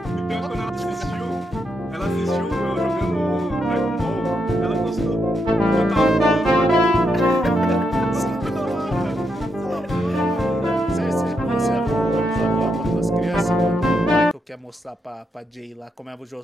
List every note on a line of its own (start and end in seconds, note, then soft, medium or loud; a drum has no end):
0.05 0.46 F2 medium
0.05 1.73 F4 medium
0.05 1.52 F4 medium
0.05 concert bass drum medium
0.05 snare medium
0.29 0.39 A3 soft
0.29 0.39 C4 soft
0.29 0.38 F4 soft
0.29 snare soft
0.54 0.95 C2 medium
0.54 concert bass drum medium
0.54 snare medium
0.79 0.88 A3 soft
0.79 0.88 C4 soft
0.79 0.88 F4 soft
0.79 snare soft
0.91 snare soft
1.03 1.41 F2 medium
1.03 concert bass drum medium
1.03 snare medium
1.29 1.38 A3 soft
1.29 1.37 C4 soft
1.29 1.38 F4 soft
1.52 1.94 C2 medium
1.52 1.58 A3 medium
1.52 1.64 A4 medium
1.52 concert bass drum medium
1.52 snare medium
1.64 1.99 G3 medium
1.64 2.03 G4 medium
1.78 1.87 A3 soft
1.78 1.87 C4 soft
1.78 1.87 F4 soft
2.01 2.43 F2 medium
2.01 2.13 C4 medium
2.01 2.53 G4 medium
2.01 2.26 C5 medium
2.01 concert bass drum medium
2.01 snare medium
2.01 crash medium
2.27 2.50 D4 medium
2.27 2.36 F4 medium
2.27 2.36 A4 medium
2.27 2.36 C5 medium
2.27 2.38 D5 medium
2.27 snare medium
2.51 2.93 C2 medium
2.51 2.74 C4 medium
2.51 3.50 F4 medium
2.51 2.76 C5 medium
2.51 concert bass drum medium
2.51 snare medium
2.75 3.10 E4 medium
2.75 2.85 F4 medium
2.75 2.85 A4 medium
2.75 2.85 C5 medium
2.75 3.12 E5 medium
2.75 snare soft
2.88 snare medium
3.01 3.42 F2 medium
3.01 concert bass drum medium
3.01 snare medium
3.13 3.50 D4 medium
3.13 3.52 D5 medium
3.26 3.35 F4 medium
3.26 3.35 A4 medium
3.26 3.35 C5 medium
3.38 snare soft
3.50 3.91 C2 medium
3.50 3.62 C4 medium
3.50 4.01 D4 medium
3.50 3.60 C5 medium
3.50 concert bass drum medium
3.61 3.97 A#3 medium
3.61 3.96 A#4 medium
3.75 3.84 F4 medium
3.75 3.84 A4 medium
3.75 3.84 C5 medium
3.75 snare soft
3.98 4.40 A1 medium
3.98 5.22 A3 medium
3.98 4.47 C4 medium
3.98 5.18 A4 medium
3.98 concert bass drum medium
3.98 snare medium
4.24 4.33 F4 medium
4.24 4.33 C5 medium
4.24 snare medium
4.48 4.89 A1 medium
4.48 4.94 F4 medium
4.48 concert bass drum medium
4.48 snare medium
4.73 4.82 F4 medium
4.73 4.82 C5 medium
4.73 snare medium
4.86 snare medium
4.97 5.38 A1 medium
4.97 5.92 E4 loud
4.97 concert bass drum medium
4.97 snare medium
5.22 5.31 F4 medium
5.22 5.31 C5 medium
5.35 snare medium
5.46 5.88 A1 medium
5.46 5.51 A3 loud
5.46 5.60 A4 medium
5.46 concert bass drum medium
5.58 5.93 G3 loud
5.58 5.95 G4 loud
5.71 5.81 F4 medium
5.71 5.81 C5 medium
5.71 snare medium
5.96 6.37 A1 loud
5.96 6.07 C4 loud
5.96 6.42 D#4 medium
5.96 6.19 C5 loud
5.96 concert bass drum medium
5.96 snare medium
5.96 crash soft
6.20 6.31 D4 loud
6.20 6.29 F4 medium
6.20 6.29 C5 medium
6.20 6.43 D5 loud
6.20 6.29 D#5 medium
6.20 snare medium
6.45 6.86 A1 medium
6.45 6.68 C4 loud
6.45 7.39 F4 loud
6.45 6.56 C5 loud
6.45 concert bass drum medium
6.45 snare medium
6.69 7.04 E4 loud
6.69 6.79 F4 medium
6.69 6.78 C5 medium
6.69 6.78 D#5 medium
6.69 7.04 E5 loud
6.69 snare medium
6.82 snare medium
6.94 7.35 A#1 medium
6.94 concert bass drum medium
6.94 snare medium
7.07 7.19 D4 loud
7.07 7.12 D5 medium
7.18 7.41 C4 loud
7.18 7.28 F4 medium
7.18 7.28 A#4 medium
7.18 7.30 C5 medium
7.18 7.28 D5 medium
7.31 snare medium
7.42 7.80 F2 medium
7.42 7.55 A#3 loud
7.42 7.89 D4 medium
7.42 7.49 A#4 medium
7.42 concert bass drum medium
7.55 7.91 A3 loud
7.55 7.90 A4 medium
7.68 7.77 F4 medium
7.68 7.77 A#4 medium
7.68 7.77 D5 medium
7.68 snare medium
7.92 8.33 C2 medium
7.92 8.38 A3 medium
7.92 9.60 C4 medium
7.92 8.43 A4 medium
7.92 concert bass drum medium
7.92 snare medium
8.17 8.26 F4 medium
8.17 8.26 G4 medium
8.17 8.26 C5 medium
8.17 snare medium
8.42 8.83 G1 medium
8.42 8.91 G3 medium
8.42 8.91 G4 medium
8.42 concert bass drum medium
8.42 snare medium
8.66 8.75 F4 medium
8.66 8.75 G4 medium
8.66 8.75 C5 medium
8.66 snare medium
8.79 snare medium
8.90 9.32 C2 medium
8.90 9.02 F3 medium
8.90 9.03 F4 medium
8.90 concert bass drum medium
8.90 snare medium
9.04 9.10 E3 medium
9.04 9.15 E4 medium
9.15 9.21 F3 medium
9.15 9.25 E4 soft
9.15 9.27 F4 medium
9.15 9.25 G4 medium
9.15 9.25 C5 soft
9.28 9.40 G3 medium
9.28 9.34 G4 medium
9.39 9.81 G1 medium
9.39 9.45 A3 medium
9.39 9.46 A4 medium
9.39 concert bass drum medium
9.39 snare medium
9.52 9.87 G3 medium
9.52 9.87 G4 medium
9.64 9.74 E4 medium
9.64 9.74 G4 medium
9.64 9.73 C5 medium
9.88 10.30 F2 medium
9.88 10.84 A3 medium
9.88 10.00 C4 medium
9.88 10.01 C5 medium
9.88 concert bass drum medium
9.88 snare medium
9.88 crash medium
10.13 10.37 D4 medium
10.13 10.23 F4 medium
10.13 10.23 A4 medium
10.13 10.23 C5 medium
10.13 10.36 D5 medium
10.13 snare medium
10.37 10.80 C2 medium
10.37 10.62 C4 loud
10.37 10.50 C5 medium
10.37 concert bass drum medium
10.37 snare medium
10.62 10.97 E4 loud
10.62 10.72 F4 medium
10.62 10.72 A4 medium
10.62 10.72 C5 medium
10.62 11.03 E5 medium
10.62 snare soft
10.76 snare medium
10.88 11.29 F2 medium
10.88 11.82 C3 medium
10.88 concert bass drum medium
10.88 snare medium
10.99 11.36 D4 medium
10.99 11.37 D5 medium
11.13 11.22 F4 medium
11.13 11.21 A4 medium
11.13 11.22 C5 medium
11.25 snare medium
11.36 11.78 C2 medium
11.36 11.42 C4 loud
11.36 11.43 C5 medium
11.36 concert bass drum medium
11.47 11.82 A#3 medium
11.51 11.85 A#4 medium
11.62 11.71 F4 medium
11.62 11.71 A4 medium
11.62 11.71 C5 medium
11.62 snare medium
11.85 12.27 A1 medium
11.85 12.32 D3 medium
11.85 13.08 A3 loud
11.85 13.05 A4 medium
11.85 concert bass drum medium
11.85 snare medium
12.11 12.19 F4 medium
12.11 12.20 A4 medium
12.11 12.19 C5 medium
12.11 snare medium
12.35 12.77 A1 medium
12.35 12.81 C3 medium
12.35 concert bass drum medium
12.35 snare medium
12.60 12.69 F4 medium
12.60 12.69 A4 medium
12.60 12.69 C5 medium
12.60 snare medium
12.73 snare medium
12.84 13.26 A1 medium
12.84 14.31 F3 loud
12.84 concert bass drum medium
12.84 snare medium
13.09 13.18 F4 medium
13.09 13.18 A4 medium
13.09 13.18 C5 medium
13.21 snare medium
13.33 13.75 A1 medium
13.33 13.39 G3 loud
13.33 13.39 G4 loud
13.33 concert bass drum medium
13.45 13.80 F3 medium
13.45 13.80 F4 medium
13.58 13.67 F4 medium
13.58 13.67 A4 medium
13.58 13.67 C5 medium
13.58 snare medium
13.82 14.20 A1 medium
13.82 13.93 C4 loud
13.82 14.08 C5 loud
13.82 concert bass drum medium
13.82 snare medium
13.82 crash soft
14.06 14.29 D4 loud
14.06 14.16 F4 medium
14.06 14.30 D5 loud
14.06 14.16 D#5 medium
14.06 snare medium